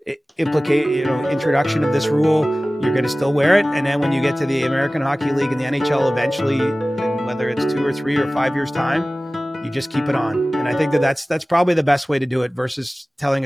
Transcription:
0.46 1.04 D3 medium
0.65 0.87 E4 medium
0.65 1.88 B4 medium
0.85 1.22 F#4 medium
1.05 1.70 D3 medium
1.05 1.83 A4 medium
1.24 2.93 D4 medium
1.24 1.45 C#5 medium
1.43 1.81 B4 medium
1.64 2.88 A2 medium
1.64 2.42 E5 medium
1.83 3.15 A4 medium
1.83 2.04 B4 medium
2.04 2.45 A4 medium
2.24 4.23 A3 medium
2.42 2.61 F#4 medium
2.42 3.46 E5 medium
2.63 2.84 G#4 medium
2.83 3.42 D3 medium
2.83 3.98 F#4 medium
3.04 4.02 B4 medium
3.43 4.07 D3 medium
3.43 4.75 A4 medium
3.64 5.32 D4 medium
4.02 5.26 E3 medium
4.02 4.81 B4 medium
4.23 4.62 E4 medium
4.62 6.19 E4 medium
4.82 5.41 B4 medium
5.21 5.79 D3 medium
5.41 6.64 B4 medium
5.80 6.44 D3 medium
5.80 6.59 A4 medium
5.80 6.01 A4 medium
5.99 7.68 D4 medium
5.99 6.18 B4 medium
6.22 6.61 C#5 medium
6.38 7.62 A2 medium
6.38 7.18 E5 medium
6.59 7.91 A4 medium
6.59 6.79 A4 medium
6.81 7.00 B4 medium
6.98 8.98 A3 medium
6.98 7.41 B4 medium
7.18 8.22 E5 medium
7.40 7.59 A4 medium
7.57 8.15 D3 medium
7.57 8.14 F#4 medium
7.77 8.75 B4 medium
8.16 8.81 D3 medium
8.16 9.48 A4 medium
8.36 10.04 D4 medium
8.75 9.99 E3 medium
8.75 9.54 B4 medium
8.95 9.33 E4 medium
9.34 10.90 E4 medium
9.54 10.12 B4 soft
9.94 10.52 D3 medium
10.13 10.34 E4 medium
10.13 11.11 B4 medium
10.34 10.74 F#4 medium
10.53 11.11 D3 medium
10.53 11.11 A4 medium
10.72 11.11 D4 medium
10.72 10.93 C#5 medium
10.93 11.11 B4 medium

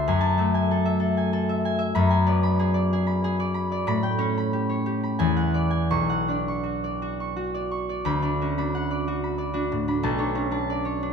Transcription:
0.00 0.37 E5 medium
0.00 0.19 A5 medium
0.08 1.94 F#2 medium
0.08 0.53 G#5 medium
0.21 1.97 A5 medium
0.38 1.97 A3 medium
0.38 0.84 E5 medium
0.54 1.16 G#5 medium
0.71 0.99 A4 medium
0.85 1.48 E5 medium
1.00 1.32 A4 medium
1.17 1.64 G#5 medium
1.33 1.98 A4 medium
1.49 1.78 E5 medium
1.65 2.09 G#5 medium
1.79 1.97 E5 medium
1.95 3.88 F#2 medium
1.95 2.42 B5 loud
2.10 3.88 G#5 medium
2.27 6.17 B3 medium
2.27 2.73 D5 medium
2.43 3.06 B5 medium
2.59 2.92 G#4 medium
2.74 3.38 D5 medium
2.93 3.23 G#4 medium
3.07 3.53 B5 medium
3.24 3.90 G#4 medium
3.40 3.70 D5 medium
3.54 3.86 B5 medium
3.72 3.89 D5 medium
3.87 5.22 A2 medium
3.87 4.36 B5 loud
4.03 5.22 G5 medium
4.18 5.21 C#4 medium
4.18 4.68 C#5 medium
4.38 5.02 B5 medium
4.53 4.85 G4 medium
4.69 5.22 C#5 medium
4.86 5.22 G4 medium
5.03 8.04 B5 medium
5.19 5.93 E2 medium
5.19 5.69 G#5 medium
5.37 6.08 F#5 medium
5.54 6.28 D5 medium
5.70 5.92 G#5 medium
5.91 8.08 B1 medium
5.91 6.47 C#6 medium
6.10 8.73 F#5 medium
6.28 8.21 D4 soft
6.28 6.83 D5 medium
6.48 7.19 C#6 medium
6.63 7.01 F#4 medium
6.84 7.53 D5 medium
7.02 7.35 F#4 medium
7.20 7.70 C#6 medium
7.36 8.40 F#4 medium
7.54 7.88 D5 medium
7.71 8.08 C#6 medium
7.89 8.21 D5 medium
8.05 10.06 D2 medium
8.05 8.57 B5 medium
8.22 8.57 D4 medium
8.22 8.89 D5 medium
8.41 8.70 C#4 medium
8.41 9.06 F#4 medium
8.58 9.53 D4 medium
8.58 9.22 B5 medium
8.75 11.12 F#5 medium
8.91 9.37 D5 medium
9.08 9.52 F#4 medium
9.24 9.87 B5 medium
9.38 10.69 D5 medium
9.54 9.87 D4 medium
9.54 11.12 F#4 medium
9.72 10.06 A2 medium
9.88 10.17 D4 medium
9.88 11.12 B5 medium
10.03 11.12 B1 medium
10.03 10.51 A5 medium
10.18 10.34 D4 medium
10.18 10.84 C#5 medium
10.35 10.63 C#4 medium
10.35 10.50 D4 medium
10.51 11.02 D4 medium
10.51 11.12 A5 medium
10.70 11.12 D5 medium
10.85 11.12 C#5 medium
11.03 11.12 D4 medium

